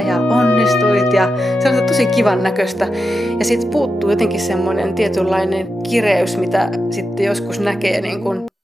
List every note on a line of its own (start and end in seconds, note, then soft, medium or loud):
0.01 2.42 B2 medium
0.01 1.09 B3 medium
0.01 0.49 D#4 medium
0.01 1.39 D#5 loud
0.47 0.95 F4 medium
0.93 1.38 F#4 medium
1.37 2.70 F#3 medium
1.37 2.76 F#4 medium
1.37 2.30 C#5 loud
2.28 2.72 B4 medium
2.73 5.60 F2 medium
2.73 3.21 G#3 medium
2.73 5.64 F4 medium
2.73 3.81 A#4 loud
3.20 3.66 A#3 medium
3.67 4.16 G#3 medium
4.13 5.65 F3 medium
4.13 5.13 A4 medium
5.12 5.64 G4 medium
5.64 8.31 A#2 medium
5.64 7.05 F3 medium
5.64 8.31 D4 medium
5.64 8.15 F4 medium
7.18 7.70 A#3 medium
7.69 8.23 G#3 medium
8.21 8.48 A#3 medium